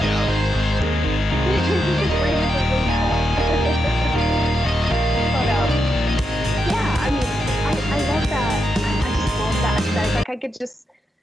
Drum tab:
HH |----------------|----------------|----------------|x-x-x-x-x-x-x-x-|
SD |----------------|----------------|----------------|----o-o-----o---|
BD |----------------|----------------|----------------|o-----ooo-------|

HH |x-x-x-x-x-x-x-x-|
SD |----o-------o---|
BD |o-----ooo-------|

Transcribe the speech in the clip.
Yeah. and he's just randomly really buff. but um, yeah, I mean, I I love that. I I just love that aesthetic. Like I could just.